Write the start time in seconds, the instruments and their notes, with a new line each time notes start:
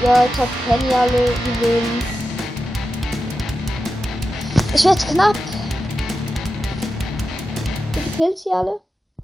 Already playing: distorted electric guitar G2 D3 G3
0.06 kick
0.15 picked electric bass C#2, distorted electric guitar G2 D3 G3, snare, china
0.33 picked electric bass A#1, distorted electric guitar A#2 F3 A#3, kick, crash
0.51 picked electric bass F2, distorted electric guitar A#2 F3 A#3, china
0.70 picked electric bass A#1, distorted electric guitar A#2 F3 A#3
0.81 kick
0.89 picked electric bass A#1, distorted electric guitar A#2 F3 A#3, snare, china
1.08 picked electric bass A#1, distorted electric guitar A#2 F3 A#3, kick
1.18 kick
1.26 picked electric bass A#1, distorted electric guitar A#2 F3 A#3, kick, china
1.36 kick
1.45 picked electric bass A#1, distorted electric guitar A#2 F3 A#3, kick
1.55 kick
1.63 picked electric bass A#1, distorted electric guitar A#2 F3 A#3, snare, china
1.81 picked electric bass D2, distorted electric guitar A#2 F3 A#3, snare
2.01 picked electric bass D1, distorted electric guitar D2 A2, kick, crash
2.10 picked electric bass D1, distorted electric guitar D2 A2
2.18 picked electric bass D1, distorted electric guitar D2 A2, ride
2.28 picked electric bass D1, distorted electric guitar D2 A2
2.37 picked electric bass G#1, distorted electric guitar G#2 D#3, snare, ride
2.48 muted distorted electric guitar stroke, muted picked electric bass stroke
2.56 picked electric bass D1, distorted electric guitar D2 A2, ride
2.66 picked electric bass D1, distorted electric guitar D2 A2
2.75 picked electric bass C2, distorted electric guitar C3 G3, kick, ride
2.84 picked electric bass D1, distorted electric guitar D2 A2
2.93 picked electric bass D1, distorted electric guitar D2 A2, ride
3.03 picked electric bass D2, distorted electric guitar D3 A3, kick
3.11 picked electric bass D1, distorted electric guitar D2 A2, snare, ride
3.21 picked electric bass D1, distorted electric guitar D2 A2
3.30 picked electric bass D1, distorted electric guitar D2 A2, ride
3.40 picked electric bass A1, distorted electric guitar A2 E3, kick
3.49 picked electric bass D1, distorted electric guitar D2 A2, kick, ride
3.58 picked electric bass D1, distorted electric guitar D2 A2
3.68 picked electric bass C2, distorted electric guitar C3 G3, kick, ride
3.77 picked electric bass D1, distorted electric guitar D2 A2
3.85 picked electric bass D1, distorted electric guitar D2 A2, snare, ride
4.04 picked electric bass D1, distorted electric guitar D2 A2, kick, ride
4.13 picked electric bass D1, distorted electric guitar D2 A2
4.22 picked electric bass D1, distorted electric guitar D2 A2, kick, ride
4.31 picked electric bass F1, distorted electric guitar F2 C3
4.40 picked electric bass D1, distorted electric guitar D2 A2, ride
4.50 picked electric bass D1, distorted electric guitar D2 A2
4.59 snare, ride
4.68 picked electric bass D1, distorted electric guitar D2 A2, kick
4.78 picked electric bass D1, distorted electric guitar D2 A2, ride
4.97 picked electric bass D1, distorted electric guitar D2 A2, kick, ride
5.05 picked electric bass D1, distorted electric guitar D2 A2
5.15 picked electric bass D1, distorted electric guitar D2 A2, ride
5.24 picked electric bass D1, distorted electric guitar D2 A2
5.34 picked electric bass G#1, distorted electric guitar G#2 D#3, snare, ride
5.43 muted picked electric bass stroke, muted distorted electric guitar stroke
5.52 picked electric bass D1, distorted electric guitar D2 A2, ride
5.61 picked electric bass D1, distorted electric guitar D2 A2
5.70 picked electric bass C2, distorted electric guitar C3 G3, kick, ride
5.79 picked electric bass D1, distorted electric guitar D2 A2
5.89 picked electric bass D1, distorted electric guitar D2 A2, ride
5.98 picked electric bass D2, distorted electric guitar D3 A3, kick
6.08 picked electric bass D1, distorted electric guitar D2 A2, snare, ride
6.17 picked electric bass D1, distorted electric guitar D2 A2
6.26 picked electric bass D1, distorted electric guitar D2 A2, ride
6.35 picked electric bass A1, distorted electric guitar A2 E3, kick
6.44 picked electric bass D1, distorted electric guitar D2 A2, kick, ride
6.54 picked electric bass D1, distorted electric guitar D2 A2
6.63 picked electric bass C2, distorted electric guitar C3 G3, kick, ride
6.73 picked electric bass D1, distorted electric guitar D2 A2
6.82 picked electric bass D1, distorted electric guitar D2 A2, snare, ride
7.00 picked electric bass D1, distorted electric guitar D2 A2, kick, ride
7.09 picked electric bass D1, distorted electric guitar D2 A2
7.19 picked electric bass D1, distorted electric guitar D2 A2, kick, ride
7.28 picked electric bass F1, distorted electric guitar F2 C3
7.36 picked electric bass D1, distorted electric guitar D2 A2, ride
7.46 picked electric bass D1, distorted electric guitar D2 A2
7.56 snare, ride
7.66 picked electric bass D1, distorted electric guitar D2 A2, kick
7.73 picked electric bass D1, distorted electric guitar D2 A2, ride
7.94 picked electric bass D1, distorted electric guitar D2 A2, kick, crash
8.02 picked electric bass D1, distorted electric guitar D2 A2
8.11 picked electric bass D1, distorted electric guitar D2 A2, ride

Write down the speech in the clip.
Ja, jetzt hat Penny alle Juwelen. Es wird knapp. Bitte killt sie alle.